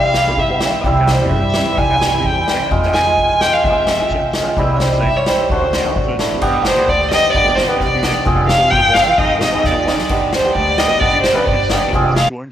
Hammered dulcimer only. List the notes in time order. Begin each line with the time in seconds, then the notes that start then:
Already playing: G3
0.27 G3 C4 E4
0.62 G3 C4 E4
0.86 G3 C4 E4
1.21 G3 C4 E4
1.55 G3 C4 E4
1.78 G3 C4 E4
2.13 G3 C4 E4
2.47 G3 C4 E4
2.71 G#3 C4 F4
3.06 G#3 C4 F4
3.40 G#3 C4 F4
3.66 G#3 C4 F4
4.01 G#3 C4 F4
4.36 G#3 C4 F4
4.58 G3 C4 E4
4.92 G3 C4 E4
5.27 G3 C4 E4
5.51 A3 D4 F#4
5.85 A3 D4 F#4
6.19 A3 D4 E4
6.41 B3 D4 G4
6.78 B3 D4 G4
7.13 B3 D4 G4
7.35 B3 D4 G4
7.68 B3 D4 G4
8.03 B3 D4 G4
8.25 C4 F4 G#4
8.62 C4 F4 G#4
8.96 C4 F4 G#4
9.19 C4 D#4 G#4
9.54 C4 D#4 G#4
9.87 C4 D#4 G#4
10.10 B3 D4 G4
10.45 B3 D4 G4
10.78 B3 D4 G4
11.01 B3 D4 G4
11.36 B3 D4 G4
11.71 B3 D4 G4
11.94 C4 F4 G#4